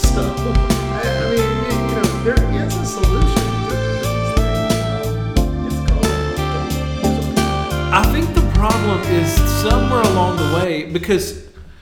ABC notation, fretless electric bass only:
X:1
M:4/4
L:1/8
Q:"Swing 16ths" 1/4=90
K:Dm
V:1 name="Fretless electric bass" clef=bass
C,, C,, C,, C,, C,, C,, C,, A,,,- | A,,, A,,, A,,, A,,, A,,, A,,, A,,, A,,, | D,, D,, D,, D,, D,, D,, D,, D,, | G,,, G,,, G,,, G,,, G,,, G,,, G,,, G,,, |]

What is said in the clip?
So, I, I mean, you, you know, there is a solution to, to these things. Um, it's called don't use them. I think the problem is somewhere along the way because